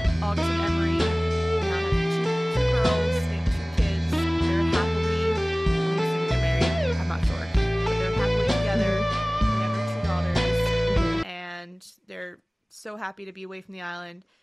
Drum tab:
RD |xxxxxxxxxxxx|xxxxxxxxxxxx|xxxxxxxxxxxx|
SD |---o-----o--|--oo-----o--|---o-o---o--|
BD |o-----o----o|o-----o----o|o-----o----o|